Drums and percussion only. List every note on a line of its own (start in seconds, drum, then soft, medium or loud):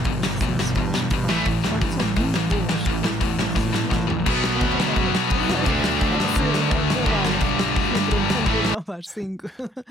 0.04 kick loud
0.04 open hi-hat medium
0.23 snare loud
0.41 kick loud
0.41 open hi-hat soft
0.59 snare loud
0.75 kick loud
0.75 open hi-hat soft
0.94 snare loud
1.10 kick loud
1.10 open hi-hat medium
1.29 snare loud
1.45 kick loud
1.45 open hi-hat medium
1.64 snare loud
1.81 kick loud
1.81 open hi-hat medium
2.00 snare loud
2.16 kick loud
2.16 open hi-hat medium
2.34 snare loud
2.50 kick loud
2.50 open hi-hat medium
2.69 snare loud
2.85 kick loud
2.85 open hi-hat medium
3.04 snare loud
3.21 kick loud
3.21 open hi-hat medium
3.39 snare loud
3.56 kick loud
3.56 open hi-hat medium
3.74 snare loud
3.91 kick loud
3.91 snare medium
4.10 floor tom medium
4.26 kick loud
4.26 crash loud
4.26 crash medium
4.44 snare loud
4.61 kick loud
4.61 crash medium
4.80 snare loud
4.96 kick loud
4.96 crash medium
5.15 snare loud
5.30 kick loud
5.30 crash medium
5.50 snare loud
5.66 kick loud
5.66 crash medium
5.84 snare loud
6.01 kick loud
6.01 crash medium
6.20 snare loud
6.35 kick loud
6.35 crash medium
6.54 snare loud
6.71 kick loud
6.71 crash medium
6.90 snare loud
7.06 kick loud
7.06 crash medium
7.25 snare loud
7.40 kick loud
7.40 crash medium
7.59 snare loud
7.76 kick loud
7.76 crash medium
7.95 snare loud
8.11 kick loud
8.11 crash medium
8.30 snare loud
8.46 kick loud
8.46 crash medium
8.65 snare loud